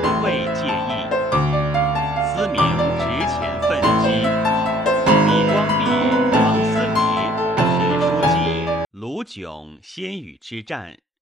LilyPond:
<<
  \new Staff \with { instrumentName = "Grand piano" } { \time 2/4 \key a \minor \tempo 4 = 95 << { c'''8 r4. | d'''8 r4. | d'''8 r4. | c'''8 r4. |
b''8 r4. | r4 c'''8 r8 | a''8 r8 gis''8 r8 | } \\ { \tuplet 3/2 { r8 c''8 e''8 a''8 e''8 c''8 } | \tuplet 3/2 { r8 d''8 f''8 a''8 f''8 d''8 } | \tuplet 3/2 { r8 d''8 e''8 gis''8 e''8 d''8 } | \tuplet 3/2 { r8 c''8 e''8 a''8 e''8 c''8 } |
\tuplet 3/2 { r8 b'8 e''8 b''8 e''8 b'8 } | \tuplet 3/2 { a''8 a'8 e''8~ e''8 e''8 a'8 } | \tuplet 3/2 { r8 a'8 d''8 r8 gis'8 d''8 } | } >> }
  \new Staff \with { instrumentName = "Grand piano" } { \clef bass \time 2/4 \key a \minor <a,, a,>2 | d,2 | <e,, e,>2 | <a,, a,>2 |
<gis,, gis,>4~ <gis,, gis,>16 b16 c'16 r16 | <a,, a,>2 | <f,, f,>8 d'8 e,4 | }
>>